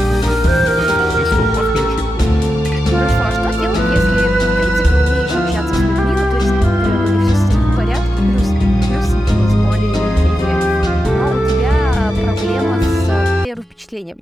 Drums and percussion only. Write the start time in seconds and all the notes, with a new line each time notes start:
0.00 closed hi-hat
0.22 kick, cross-stick, closed hi-hat
0.44 kick, closed hi-hat
0.66 closed hi-hat
0.88 cross-stick, closed hi-hat
1.10 kick, closed hi-hat
1.32 kick, closed hi-hat
1.54 closed hi-hat
1.76 cross-stick, closed hi-hat
1.97 kick, closed hi-hat
2.19 kick, cross-stick, closed hi-hat
2.42 closed hi-hat
2.65 closed hi-hat
2.86 kick, cross-stick, closed hi-hat
3.08 kick, closed hi-hat
3.31 closed hi-hat
3.52 closed hi-hat
3.74 kick, cross-stick, closed hi-hat
3.95 kick, closed hi-hat
4.18 closed hi-hat
4.40 cross-stick, closed hi-hat
4.62 kick, closed hi-hat
4.84 kick, closed hi-hat
5.06 closed hi-hat
5.29 cross-stick, closed hi-hat
5.51 kick, closed hi-hat
5.73 kick, cross-stick, closed hi-hat
5.95 closed hi-hat
6.17 closed hi-hat
6.39 cross-stick, closed hi-hat
6.61 kick, closed hi-hat
6.84 closed hi-hat
7.06 closed hi-hat
7.28 kick, cross-stick, closed hi-hat
7.50 kick, closed hi-hat
7.72 closed hi-hat
7.94 cross-stick, closed hi-hat
8.16 closed hi-hat
8.38 kick, closed hi-hat
8.60 closed hi-hat
8.82 cross-stick, closed hi-hat
9.04 kick, closed hi-hat
9.27 kick, cross-stick, closed hi-hat
9.49 closed hi-hat
9.72 closed hi-hat
9.93 cross-stick, closed hi-hat
10.16 kick, closed hi-hat
10.39 closed hi-hat
10.61 closed hi-hat
10.83 kick, cross-stick, closed hi-hat
11.05 kick, closed hi-hat
11.27 closed hi-hat
11.48 cross-stick, closed hi-hat
11.70 kick, closed hi-hat
11.93 kick, closed hi-hat
12.15 closed hi-hat
12.37 cross-stick, closed hi-hat
12.59 closed hi-hat
12.82 kick, cross-stick, closed hi-hat
13.04 closed hi-hat
13.26 closed hi-hat